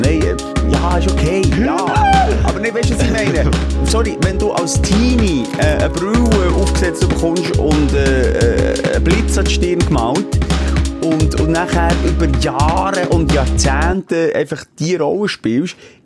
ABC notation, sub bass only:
X:1
M:4/4
L:1/16
Q:1/4=172
K:C#m
V:1 name="Sub bass" clef=bass
C,,2 z4 C,,2 C,,6 z2 | C,,2 z4 C,,2 C,,4 z4 | C,,2 z4 C,,2 C,,6 z2 | C,,2 z4 C,,2 C,,4 z4 |
C,,2 z4 C,,2 C,,6 z2 | C,,2 z4 C,,2 C,,3 C,,4 z | C,,2 z4 C,,2 C,,6 z2 | C,,2 z4 C,,2 C,,4 z4 |
C,,2 z4 C,,2 C,,6 z2 | C,,2 z4 C,,2 C,,3 C,,4 z |]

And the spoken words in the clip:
Nein, äh, ja, ist okay, ja. Aber nicht, weißt du, was ich meine? Sorry, wenn du als Teenie äh, eine Brille aufgesetzt bekommst und äh, äh, einen Blitz an die Stirn gemalt und, und nachher über Jahre und Jahrzehnte einfach die Rolle spielst,